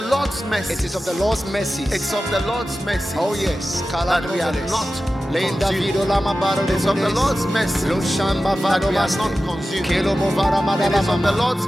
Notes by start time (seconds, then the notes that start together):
Already playing: C#3 F#3 A#3 C#4 F#4 A#4 C#5
0.00 F#3 C#4 F#4 A#4 C#5
0.12 F#2, closed hi-hat, cabasa
0.25 C#2 A#3 A#4, kick, snare, clap, closed hi-hat, cabasa
0.39 F#1 F#3 C#4 F#4 A#4 C#5, cabasa
0.52 F#2, open hi-hat
0.65 F#1, closed hi-hat, cabasa
0.79 C#2 C#3 F3 G#3 C#4 F4 G#4, kick, closed hi-hat, cabasa
0.92 C#2, closed hi-hat, cabasa
1.06 open hi-hat
1.19 C#2 C#3 G#3 C#4 F4 A#4, closed hi-hat, cabasa
1.32 C#2, kick, snare, clap, closed hi-hat, cabasa
1.46 C#2, closed hi-hat, cabasa
1.59 C#2 C#3 G#3 C#4 F4 G#4 C#5, open hi-hat
1.73 C#2, closed hi-hat, cabasa
1.86 C#2, kick, closed hi-hat, cabasa
1.99 C#2 F4 F5, closed hi-hat, cabasa
2.13 C#3 G#3 C#4 F4 G#4, open hi-hat
2.26 G#1, snare, closed hi-hat, cabasa
2.40 C#2, kick, snare, clap, closed hi-hat, cabasa
2.53 C#2 C#3 G#3 C#4 F4 G#4, cabasa
2.67 C#2, open hi-hat
2.79 C#2, closed hi-hat, cabasa
2.93 F1 C3 F3 A3 C4 F4 A4 C5, kick, closed hi-hat, cabasa
3.07 F1, closed hi-hat, cabasa
3.20 open hi-hat
3.33 F1 F3 C4 F4 A4 D#5, closed hi-hat, cabasa
3.46 F1, kick, snare, clap, closed hi-hat, cabasa
3.60 F1, closed hi-hat, cabasa
3.73 F1 F3 A#3 C4 F4 A4 A#4 C5, clap, open hi-hat
3.87 F1, closed hi-hat, cabasa
4.00 F1 C4 C5, kick, closed hi-hat, cabasa
4.14 F1, cabasa
4.27 F3 C4 F4 A4 C5, open hi-hat
4.40 F2, closed hi-hat, cabasa
4.54 D#1 A3 A4, kick, snare, clap, closed hi-hat, cabasa
4.67 F1 F3 C4 F4 A4 C5, cabasa
4.81 F2, open hi-hat
4.94 F1, closed hi-hat, cabasa
5.07 A#1 A#2 C#3 G#3 A#3 C#4 F4 G#4 A#4, kick, closed hi-hat, cabasa
5.21 A#1, closed hi-hat, cabasa
5.35 open hi-hat
5.48 A#1 A#2 C#4 F4 G#4 C5, closed hi-hat, cabasa
5.61 A#1, kick, snare, clap, closed hi-hat, cabasa
5.74 A#1, closed hi-hat, cabasa
5.88 A#1 A#2 G#3 C#4 F4 G#4 A#4, open hi-hat
6.01 A#1, closed hi-hat, cabasa
6.15 A#1, kick, closed hi-hat, cabasa
6.28 A#1 C4 C5, cabasa
6.41 A#2 C#3 F4 G#4 A#4, open hi-hat
6.55 A#2, closed hi-hat, cabasa
6.68 G#1, kick, snare, clap, closed hi-hat, cabasa
6.82 A#1 A#2 C#4 F4 G#4 A#4, cabasa
6.95 A#2, open hi-hat
7.08 A#1, closed hi-hat, cabasa
7.21 F#1 C#3 F#3 A#3 C#4 F#4 A#4 C#5, kick, closed hi-hat, cabasa
7.35 F#1, closed hi-hat, cabasa
7.49 open hi-hat
7.61 F#1 F#3 C#4 F#4 A#4 D#5, closed hi-hat, cabasa
7.76 F#1, kick, snare, clap, closed hi-hat, cabasa
7.89 F#1, closed hi-hat, cabasa
8.02 F#1 F#3 C4 C#4 F#4 A#4 C5 C#5, clap, open hi-hat
8.15 F#1, closed hi-hat, cabasa
8.29 F#1 C#4 C#5, kick, closed hi-hat, cabasa
8.42 F#1, cabasa
8.56 F#3 C#4 F#4 A#4 C#5, open hi-hat
8.69 F#2, closed hi-hat, cabasa
8.83 C#2 A#3 A#4, kick, snare, clap, closed hi-hat, cabasa
8.96 F#1 F#3 C#4 F#4 A#4 C#5, cabasa
9.09 F#2, open hi-hat
9.22 F#1, closed hi-hat, cabasa
9.36 C#2 C#3 F3 G#3 C#4 F4 G#4, kick, closed hi-hat, cabasa
9.50 C#2, closed hi-hat, cabasa
9.63 open hi-hat
9.76 C#2 C#3 G#3 C#4 F4 A#4, closed hi-hat, cabasa
9.89 C#2, kick, snare, clap, closed hi-hat, cabasa
10.03 C#2, closed hi-hat, cabasa
10.16 C#2 C#3 G#3 C#4 F4 G#4, open hi-hat
10.30 C#2, closed hi-hat, cabasa
10.43 C#2, kick, closed hi-hat, cabasa
10.57 C#2 F4, closed hi-hat, cabasa
10.70 C#3 G#3 C#4 F4 G#4, open hi-hat, high tom
10.83 C#2 C#3 G#3 C#4 F4 G#4, snare, closed hi-hat, cabasa
10.96 G#1, kick, snare, clap, closed hi-hat, mid tom, cabasa
11.10 C#2 C#3 G#3 C#4 F4 G#4, mid tom, cabasa
11.24 G#1, mid tom, open hi-hat
11.37 C#2, mid tom, open hi-hat, cabasa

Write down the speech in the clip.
Lord's mercy. It is of the Lord's mercy. It's of the Lord's mercy. Oh yes, that we are not consumed. vido lama baro It's of the. Lord's mercy that we are not consumed. Kelo movara madala It is of the Lord's